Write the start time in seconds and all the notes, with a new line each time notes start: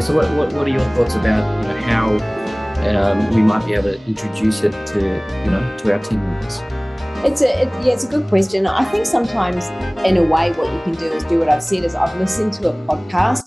Already playing: F3 G3 G#3 B3 D4 F4 G4 G#4 B4 D5 G5
0.02 D2
0.11 B1
0.19 D#2 G3 B3 F4 G#4, snare, hi-hat pedal, ride
0.38 G#3 C4 D#4 F4 G4
0.47 F2 D#3 F3 C4 F4, ride
0.51 G#3 C4 D#4 F4 G#4 D#5
0.67 C3 D#3 G#3 F4 C5 D#5 G#5
0.77 D2 F3 C4 D#4 G#4, snare, hi-hat pedal, ride
0.95 ride
1.05 D#2 F3 C4 D#4 G4 G#4 C5 G5, ride
1.22 G#3 C4 D#4 F4 G#4 C5 F5, kick, crash
1.33 G#1 F3 G#3 C4 D#4 F4 G4 G#4, hi-hat pedal
1.60 C2 C3 G3 A#3 D#4 G4 A#4 C5 G5, ride
1.79 D#3 G3 C4 A#4 D#5 G5 C6, snare
1.89 A#1 C3 A#3 C4 D4 D#4 G4, snare, hi-hat pedal, ride
2.08 ride
2.17 A1 A2 C#3 E3 G3 A3 C#4 F4 G4 C#5 E5 A5, ride
2.34 A3 C#4 E4 F4 G4, muted upright bass stroke
2.46 C#2 A2 G3 C#4 F4, snare, hi-hat pedal, ride
2.74 D2 C3 D3 F3 G#3 C4 F4 C5 D5 G#5, ride
2.93 D#4 G4 G#4 C5 G5
3.01 F2 C3 D3 F3 G#3 C4 F4 G#5, hi-hat pedal
3.05 C5 D5
3.19 snare
3.30 G2 A#2 D#3 F3 G3 B3 D#4 F4 B4 D#5 A#5, snare
3.47 snare
3.58 G2 A#2 F3 B3 D#4, snare, hi-hat pedal
3.76 G3 C4 D4 D#4 A#4, kick, crash
3.86 C3 G3 A#3 D#4
4.15 G#2 C3 G3 A#3 C4 D#4 A#4, hi-hat pedal, ride
4.32 G3 C4 D4 D#4 A#4, ride
4.43 G2 C3 G3 A#3 D#4 G4 C5, ride
4.70 D2 C3 G3 A#3 D#4 G4 C5, hi-hat pedal, ride
4.88 G4 A#4 C5 D#5
4.99 D#2 C3 G3 A#3 C4 D#4 G4 A#4 D5, ride
5.27 C2 C3 G3 A#3 C4 D4 D#4 G4 A#4, hi-hat pedal, ride
5.31 A#4 D#5
5.45 A#3 D#4 G4 C5, kick, crash
5.55 A#1 C3 G3 A#3 D#4
5.72 muted upright bass stroke
5.84 G#1 C3 G3 A#3 C4 D#4 A#4, hi-hat pedal, ride
6.00 G4 A#4 C5 D#5, snare, ride
6.11 G1 C3 D#3 G3 A#3 C4 D#4 G4, ride
6.40 A#1 C3 F3 G3 A#3 D4 D#4 G#4, hi-hat pedal, ride
6.55 G3 C4 D#4 A#4, ride
6.68 C2 C3 D#3 G3 A#3 C4 G4, ride
6.72 A#3 D#4
6.97 D2 C3 G3 A#3 C4 D#4 A#4, hi-hat pedal, ride
7.14 G3 C4 D4 D#4 G4 A#4 C5 D#5, snare, ride
7.25 D#2 C3 G3 A#3 C4 D#4 A#4, ride
7.54 F2 C3 G3 A#3 D#4, hi-hat pedal, ride
7.71 G3 C4 D#4 G4 A#4 C5 D5 D#5
7.82 G2 C3 G3 A#3 D#4, ride
8.10 G#2 C3 G3 A#3 D#4, hi-hat pedal, ride
8.28 ride
8.38 F2 D#3 G#3 C4, ride
8.67 D#2 F2 D#3 G#3 C4 G4, hi-hat pedal, ride
8.71 A#3 D#4 D5
8.83 G#3 C4 D#4 F4 G#4 C5 D#5 G5, ride
8.87 C4
8.93 D2 F2 D#3 G#3 C4, ride
9.12 muted upright bass stroke
9.22 C2 F2 D#3 G#3 C4, hi-hat pedal, ride
9.27 C4 F4 G#4 D#5
9.50 G#1 F2 D#3 G#3, ride
9.54 C4 D#4 G#4 C5 F5
9.68 G#3 C4 D#4 F4 G4
9.79 F1 F2 D#3 G#3 C4 D#4 G#4 C5 G5, hi-hat pedal, ride
9.96 G#3 C4 D#4 F4 G4 G#4 C5 D#5 F5, muted upright bass stroke
10.07 G1 F2 D#3 G#3 C4 F4 G#4 D#5, ride
10.35 G#1 F2 D#3 G#3 C4 F4 G#4 D5, hi-hat pedal, ride
10.39 C4
10.52 muted upright bass stroke, ride
10.63 C2 C3 G3 A#3 C4 D#4 A#4, ride
10.81 muted upright bass stroke
10.91 D2 C3 G3 A#3 D#4, hi-hat pedal, ride
10.95 A#3 D#4 G4 C5
11.09 A#3 C4 D4 D#4 G4 A#4 C5 D5 D#5
11.20 D#2 C3 G3 A#3 C4 D#4 A#4, ride
11.39 snare
11.48 A#1 C3 G3 A#3 D#4 G4 C5, hi-hat pedal, ride
11.67 A#3 D#4 G4 C5, ride
11.77 C2 C3 G3 A#3 D#4, ride
12.06 D#2 C3 G3 A#3 D#4, hi-hat pedal, ride
12.23 G4 A#4 C5 D#5
12.34 G2 C3 G3 A#3 D#4, ride
12.62 A#2 C3 G3 A#3 C4 D4 D#4 G4, hi-hat pedal, ride
12.90 G2 G3 G#3 B3 D4 F4 G4 G#4, ride
13.18 G#2 F3 G3 G#3 B3 D4 F4 G4 G#4, hi-hat pedal, ride
13.23 B3 D4 G#4
13.35 ride